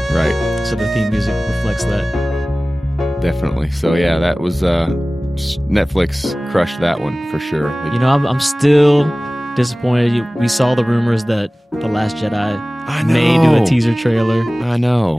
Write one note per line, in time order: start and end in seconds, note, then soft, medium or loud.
0.00 0.46 C#3 medium
0.00 0.25 F#4 medium
0.00 0.25 G#4 medium
0.00 0.14 A#4 medium
0.00 0.73 C#5 loud
0.00 0.46 D#5 medium
0.10 0.44 C#2 loud
0.25 0.43 F#4 medium
0.25 0.43 G#4 medium
0.25 0.40 A#4 medium
0.41 1.00 A#1 loud
0.41 1.41 A#2 medium
0.41 1.13 F4 loud
0.41 1.13 A#4 medium
0.41 1.14 C#5 loud
0.78 1.09 D#5 loud
1.11 1.40 A#1 loud
1.11 2.44 C#5 medium
1.27 1.70 F4 medium
1.27 1.71 A#4 medium
1.27 1.71 D#5 medium
1.47 1.74 A#1 loud
1.79 2.09 A#1 medium
1.79 2.12 F4 medium
1.79 2.14 A#4 medium
1.79 2.14 D#5 medium
2.13 2.42 C#2 medium
2.13 3.13 C#3 medium
2.13 2.28 F4 medium
2.13 2.28 G#4 medium
2.13 2.29 C#5 loud
2.30 2.87 F4 medium
2.30 2.88 G#4 medium
2.30 2.88 C#5 medium
2.48 2.76 C#2 loud
2.83 3.11 C#2 loud
2.99 3.41 F4 medium
2.99 3.42 G#4 medium
2.99 3.42 C#5 loud
3.17 3.45 B1 medium
3.51 3.79 C#2 medium
3.85 4.86 F3 soft
3.85 4.86 G#3 soft
3.85 4.86 C#4 medium
4.02 4.31 C#2 medium
4.53 4.81 C#2 medium
4.87 5.16 C#2 medium
4.87 5.18 F3 soft
4.87 5.18 G#3 soft
4.87 5.19 C#4 soft
5.22 5.50 C#2 loud
5.57 5.85 C#2 loud
5.91 6.19 C#2 medium
6.24 8.95 C#2 soft
6.24 8.95 C#3 soft
6.24 6.32 A#3 medium
6.24 7.37 C#4 medium
6.24 7.38 F4 soft
6.24 7.38 B4 medium
6.31 6.90 G#3 medium
6.94 7.58 D#4 medium
6.94 6.98 F4 medium
7.61 8.74 C#4 soft
7.61 8.26 C#4 medium
7.61 8.75 F4 soft
7.61 8.75 B4 medium
8.31 8.67 C#4 medium
8.65 9.01 D#4 medium
8.98 11.69 C#2 soft
8.98 11.69 C#3 soft
8.98 10.11 C#4 medium
8.98 9.68 C#4 medium
8.98 10.12 F4 medium
8.98 10.12 G#4 medium
9.68 10.02 A#3 medium
10.02 10.36 G#3 medium
10.02 10.07 A#3 medium
10.35 11.35 G#3 medium
10.35 11.48 C#4 soft
10.35 11.49 F4 medium
10.35 11.49 C#5 medium
11.72 14.43 D#2 soft
11.72 14.42 D#3 soft
11.72 12.44 A#3 medium
11.72 12.85 D#4 medium
11.72 12.85 F#4 soft
11.72 12.86 A#4 medium
12.43 13.10 C#4 medium
13.08 14.22 D#4 medium
13.08 13.75 D#4 medium
13.08 14.22 F#4 soft
13.08 14.23 C#5 medium
13.80 14.11 D#4 medium
14.14 14.20 F#4 medium
14.19 14.50 F4 medium
14.46 14.62 D#2 soft
14.46 14.62 D#3 soft
14.46 14.62 D#4 medium
14.46 14.62 F#4 soft
14.46 14.62 G#4 medium